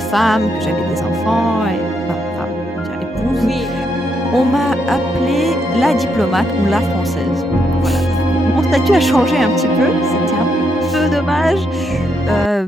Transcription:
0.00 3.12 F2 soft
0.00 3.12 G#3 soft
0.00 3.12 D#4 soft
0.00 3.11 F4 soft
0.00 3.11 C5 soft
0.00 3.12 C5 soft
0.00 3.11 D#5 soft
0.00 0.22 G#5 soft
0.00 3.12 G#5 soft
0.00 1.28 F6 soft
0.20 2.38 G#5 soft
0.20 0.95 A#5 medium
0.20 2.38 G#6 soft
0.95 1.68 G#5 medium
1.69 2.42 F5 soft
2.78 4.92 F6 soft
3.15 3.84 F1 soft
3.15 7.48 F2 soft
3.15 7.48 A#3 soft
3.15 7.48 C#4 soft
3.15 7.52 C#4 soft
3.15 7.49 F4 soft
3.15 7.52 A#4 soft
3.15 7.48 C5 soft
3.15 4.57 G#5 medium
3.15 7.52 C6 soft
4.25 6.39 A#5 soft
4.61 5.33 A#5 medium
5.34 6.05 C6 medium
5.72 7.86 F5 soft
6.06 7.52 F5 medium
7.52 8.21 F1 medium
7.52 11.87 F2 medium
7.52 11.87 C4 medium
7.52 11.87 D#4 medium
7.52 11.87 F4 medium
7.52 11.87 C5 medium
7.52 11.92 C5 soft
7.52 11.92 D#5 soft
7.52 8.61 G#5 soft
7.52 11.88 C6 medium
7.88 8.58 G#5 medium
8.63 10.77 G#5 soft
8.63 8.99 C6 medium
8.99 9.72 A#5 medium
9.72 11.51 G#5 medium
11.89 12.46 F1 soft
11.89 12.46 F2 soft
11.89 12.46 A#3 soft
11.89 12.46 C#4 soft
11.89 12.46 F4 soft
11.89 12.46 A#4 soft
11.89 12.46 C5 soft
11.89 12.46 F5 medium
11.89 12.46 C6 soft
12.29 12.46 A#5 soft

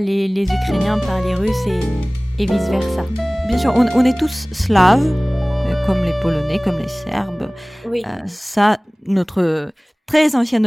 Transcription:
0.46 1.43 B1 medium
0.46 0.73 F#5 loud
0.46 ride medium
0.68 0.79 E3 medium
0.68 0.79 A3 medium
0.68 0.80 D4 medium
0.68 0.80 G#4 medium
0.68 1.07 D5 medium
0.81 hi-hat pedal medium
0.81 ride medium
1.02 1.37 C#5 loud
1.02 snare medium
1.02 ride medium
1.36 ride soft
1.47 2.43 B1 medium
1.47 1.67 B4 medium
1.47 ride medium
1.69 2.00 A4 medium
1.81 1.99 E3 medium
1.81 2.00 A3 soft
1.81 2.00 D4 soft
1.81 2.00 G#4 medium
1.81 hi-hat pedal medium
1.81 ride medium
2.02 ride soft
2.15 ride soft
2.47 3.34 D2 medium
2.47 2.66 G#3 medium
2.47 2.67 C#4 medium
2.47 2.67 F#4 medium
2.47 2.67 A#4 medium
2.47 ride medium
2.51 2.69 E5 medium
2.68 2.98 G3 medium
2.68 2.98 C4 medium
2.68 2.99 F4 medium
2.68 2.99 A4 medium
2.73 3.03 C5 medium
2.81 hi-hat pedal medium
2.81 ride medium
3.16 3.53 E5 medium
3.16 ride medium
3.38 3.51 D#2 medium
3.51 4.55 D2 medium
3.51 4.11 G3 medium
3.51 4.11 C4 medium
3.51 4.11 F4 soft
3.51 4.11 A4 medium
3.51 4.32 F5 loud
3.51 ride medium
3.76 ride soft
3.90 hi-hat pedal medium
3.90 ride medium
4.17 ride soft
4.32 ride medium
4.59 4.76 F#2 medium
4.59 kick soft
4.76 8.05 B1 medium
4.76 8.09 B2 medium
4.76 8.10 F#3 medium
4.76 8.10 B3 medium
4.76 8.11 D4 medium
4.76 8.12 A4 medium
4.76 8.05 D5 medium
4.76 kick medium
4.76 crash medium
5.07 cymbal swell soft
5.26 8.55 C#5 soft
5.33 8.62 E5 soft
5.41 8.70 G#5 soft
5.50 8.79 B5 soft
5.61 8.89 D6 soft
5.71 9.00 F#6 soft
5.83 9.11 A6 soft
5.96 9.24 C#7 soft

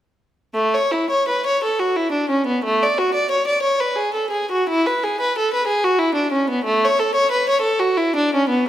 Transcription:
0.54 0.73 A3 medium
0.74 0.92 C#5 medium
0.91 1.10 E4 soft
1.10 1.27 C#5 medium
1.28 1.45 B4 soft
1.46 1.62 C#5 medium
1.64 1.79 A4 medium
1.79 1.96 F#4 soft
1.97 2.13 E4 medium
2.12 2.29 D4 soft
2.29 2.46 C#4 soft
2.46 2.63 B3 medium
2.64 2.80 A3 medium
2.83 2.98 D5 medium
2.98 3.14 F#4 medium
3.14 3.30 D5 medium
3.31 3.47 C#5 medium
3.47 3.63 D5 medium
3.62 3.79 C#5 medium
3.80 3.97 B4 medium
3.96 4.13 G#4 medium
4.14 4.31 A4 medium
4.30 4.48 G#4 medium
4.51 4.68 F#4 medium
4.69 4.86 E4 medium
4.86 5.03 B4 medium
5.03 5.20 G#4 medium
5.21 5.36 B4 medium
5.38 5.54 A4 medium
5.54 5.69 B4 medium
5.67 5.84 G#4 medium
5.84 6.02 F#4 medium
5.99 6.17 E4 medium
6.15 6.33 D4 medium
6.32 6.50 C#4 medium
6.50 6.67 B3 medium
6.64 6.82 A3 medium
6.85 7.01 C#5 medium
6.99 7.16 A4 medium
7.15 7.32 C#5 medium
7.31 7.48 B4 medium
7.49 7.66 C#5 medium
7.61 7.80 A4 medium
7.80 7.98 F#4 medium
7.97 8.16 E4 medium
8.16 8.34 D4 medium
8.35 8.52 C#4 medium
8.49 8.69 B3 medium

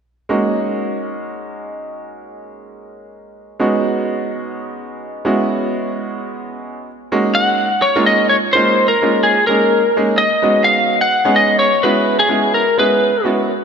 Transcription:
0.29 3.55 G#3 medium
0.29 3.55 A#3 medium
0.29 3.56 C#4 medium
0.29 3.56 D#4 medium
0.29 3.56 F#4 medium
3.60 5.21 G#3 medium
3.60 5.21 B3 medium
3.60 5.21 C#4 medium
3.60 5.21 D#4 medium
3.60 5.22 F#4 medium
5.25 6.86 G#3 medium
5.25 6.86 B3 medium
5.25 6.86 C#4 medium
5.25 6.87 E4 medium
5.25 6.87 F#4 medium
7.12 7.67 G#3 medium
7.12 7.67 A#3 medium
7.12 7.67 C#4 medium
7.12 7.67 D#4 medium
7.12 7.67 F#4 medium
7.35 7.84 F#5 medium
7.82 8.06 C#5 medium
7.96 8.34 G#3 medium
7.96 8.34 A#3 medium
7.96 8.34 C#4 medium
7.96 8.34 D#4 medium
7.96 8.34 F4 medium
8.06 8.29 D#5 medium
8.29 8.36 C#5 medium
8.53 8.85 G#3 medium
8.53 8.85 A#3 medium
8.53 8.86 C#4 medium
8.53 8.85 D#4 medium
8.53 8.86 F4 medium
8.53 8.86 C5 medium
8.88 9.23 A#4 medium
9.02 9.33 G#3 medium
9.02 9.32 A#3 medium
9.02 9.33 C#4 medium
9.02 9.33 D#4 medium
9.02 9.33 F4 medium
9.23 9.47 G#4 medium
9.47 9.79 G#3 medium
9.47 9.80 A#3 medium
9.47 9.80 C#4 medium
9.47 9.80 D#4 medium
9.47 9.80 G#4 medium
9.47 9.97 A#4 medium
9.96 10.20 G#3 medium
9.96 10.19 A#3 medium
9.96 10.19 C#4 medium
9.96 10.20 D#4 medium
9.96 10.20 G#4 medium
10.18 10.67 D#5 medium
10.42 10.97 G#3 medium
10.42 10.96 B3 medium
10.42 10.97 C#4 medium
10.42 10.97 D#4 medium
10.42 10.97 F#4 medium
10.64 10.98 F5 medium
11.01 11.34 F#5 loud
11.25 11.64 G#3 medium
11.25 11.63 B3 medium
11.25 11.63 C#4 medium
11.25 11.64 D#4 medium
11.25 11.64 G#4 medium
11.36 11.58 D#5 medium
11.59 11.84 C#5 medium
11.83 12.15 G#3 medium
11.83 12.15 B3 medium
11.83 12.15 C#4 medium
11.83 12.15 E4 medium
11.83 12.15 F#4 medium
11.83 12.19 B4 medium
12.19 12.54 G#4 medium
12.29 12.61 G#3 medium
12.29 12.61 B3 medium
12.29 12.61 C#4 medium
12.29 12.61 E4 medium
12.29 12.61 G#4 medium
12.54 12.78 A#4 medium
12.78 13.09 G#3 medium
12.78 13.09 B3 medium
12.78 13.09 C#4 medium
12.78 13.09 E4 medium
12.78 13.09 G#4 medium
12.78 13.28 B4 medium
13.24 13.48 G#3 medium
13.24 13.48 B3 medium
13.24 13.48 C#4 medium
13.24 13.48 E4 medium
13.24 13.49 F#4 medium

